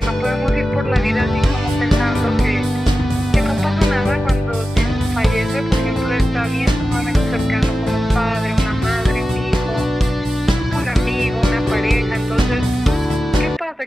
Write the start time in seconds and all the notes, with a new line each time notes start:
Already playing: G2 A4 B4 D5
0.00 G1 A3 D4 G4 B4, kick, snare, closed hi-hat
0.24 B1 A3 D4 G4 D5, closed hi-hat
0.47 G1 A3 D4 G4 A4, kick, high tom
0.72 G1, mid tom
0.85 A3 D4 G4 B4, mid tom
0.96 G1 A3, kick, mid tom
1.19 F#1 A3 D4 G4 B4, floor tom
1.33 floor tom
1.43 G1 G2 D4 G4 B4, kick, crash
1.67 G1, floor tom, hi-hat pedal, open hi-hat
1.90 G1 B3 D4 G4 D5, kick, snare, hi-hat pedal, open hi-hat
2.14 G1 D4 G4 A#4, floor tom, hi-hat pedal, open hi-hat
2.21 B4
2.39 G1 B3, kick, hi-hat pedal, open hi-hat
2.63 G1, hi-hat pedal, open hi-hat
2.86 G1, kick, snare, hi-hat pedal, open hi-hat
3.00 floor tom
3.10 G1, floor tom, hi-hat pedal, open hi-hat
3.33 G1 G2 A3 D4 G4 D5, kick, hi-hat pedal, open hi-hat
3.58 G1 G3, hi-hat pedal, open hi-hat
3.81 G1 D4 G4 B4, kick, snare, hi-hat pedal, open hi-hat
4.05 G1 D4 G4 D5, floor tom, hi-hat pedal, open hi-hat
4.29 G1, kick, hi-hat pedal, open hi-hat
4.53 G1, hi-hat pedal, open hi-hat
4.76 G1 B3, kick, snare, hi-hat pedal, open hi-hat
4.90 floor tom
5.01 G1, floor tom, hi-hat pedal, open hi-hat
5.24 A1 A2 E4 A4 C5, kick, hi-hat pedal, open hi-hat
5.48 A1, hi-hat pedal, open hi-hat
5.71 A1 C4 E4 A4 C5, kick, snare, hi-hat pedal, open hi-hat
5.95 A1 C4 E4 A4 C5, floor tom, hi-hat pedal, open hi-hat
6.20 A1, kick, hi-hat pedal, open hi-hat
6.44 A1, hi-hat pedal, open hi-hat
6.67 A1 D4, kick, snare, hi-hat pedal, open hi-hat
6.81 floor tom
6.91 A1, floor tom, hi-hat pedal, open hi-hat
7.14 A1 A2 C4 E4 A4 D5, kick, hi-hat pedal, open hi-hat
7.39 A1, floor tom, hi-hat pedal, open hi-hat
7.62 A1 E4 A4 C5, kick, snare, hi-hat pedal, open hi-hat
7.85 A1 A3 E4 A4 C5, floor tom, hi-hat pedal, open hi-hat
8.10 A1, kick, hi-hat pedal, open hi-hat
8.34 A1, hi-hat pedal, open hi-hat
8.57 A1 C4, kick, snare, hi-hat pedal, open hi-hat
8.71 floor tom
8.82 A1 F#4, floor tom, hi-hat pedal, open hi-hat
9.05 B1 B2 D4 F#4 B4, kick, hi-hat pedal, open hi-hat
9.29 B1, floor tom, hi-hat pedal, open hi-hat
9.52 B1 D4 F#4 B4, kick, snare, hi-hat pedal, open hi-hat
9.76 B1 D4 F#4 B4, floor tom, hi-hat pedal, open hi-hat
10.01 B1 D4, kick, hi-hat pedal, open hi-hat
10.24 B1, hi-hat pedal, open hi-hat
10.48 B1 E4, kick, snare, hi-hat pedal, open hi-hat
10.62 floor tom
10.72 B1 E4, floor tom, hi-hat pedal, open hi-hat
10.95 B1 B2 D4 F#4 B4, kick, hi-hat pedal, open hi-hat
11.19 B1, floor tom, hi-hat pedal, open hi-hat
11.43 B1 D4 F#4 B4, kick, snare, hi-hat pedal, open hi-hat
11.66 B1 D4 F#4 G4, floor tom, hi-hat pedal, open hi-hat
11.73 A4
11.90 B1, kick, hi-hat pedal, open hi-hat
12.14 B1, hi-hat pedal, open hi-hat
12.38 B1 B3, kick, snare, hi-hat pedal, open hi-hat
12.52 floor tom
12.62 B1, floor tom, hi-hat pedal, open hi-hat
12.85 D2 D3 D4 E4 F#4 A4, kick, hi-hat pedal, open hi-hat
13.10 D2, floor tom, hi-hat pedal, open hi-hat
13.33 D2 D4 F#4 B4, kick, snare, hi-hat pedal, open hi-hat
13.41 D4